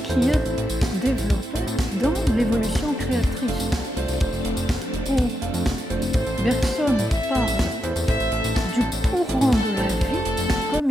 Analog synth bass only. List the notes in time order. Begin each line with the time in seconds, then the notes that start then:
0.09 E2
0.21 E2
0.34 A1
0.46 A1
0.58 A1
0.70 A1
0.81 A1
1.06 A1
1.18 A1
1.30 A1
1.55 A1
1.67 A2
1.79 A1
2.03 A1
2.15 A1
2.27 F1
2.39 F1
2.51 F1
2.63 F1
2.75 F1
3.00 F1
3.12 F2
3.24 F1
3.48 F1
3.60 F1
3.72 C2
3.97 C2
4.09 C2
4.21 F1
4.33 F1
4.45 F1
4.57 F1
4.69 F1
4.93 F1
5.05 F1
5.18 F1
5.42 F1
5.54 F2
5.66 F1
5.90 F1
6.02 F1
6.14 A1
6.26 A1
6.38 A1
6.51 A1
6.63 A1
6.87 A1
6.99 A2
7.11 A1
7.35 A1
7.47 A1
7.59 E2
7.84 E2
7.96 E2
8.08 A1
8.20 A1
8.32 A1
8.44 A1
8.56 A1
8.80 A1
8.93 A1
9.04 A1
9.29 A1
9.41 A2
9.53 A1
9.77 A1
9.89 A1
10.01 F1
10.14 F1
10.26 F1
10.38 F1
10.50 F1
10.74 F1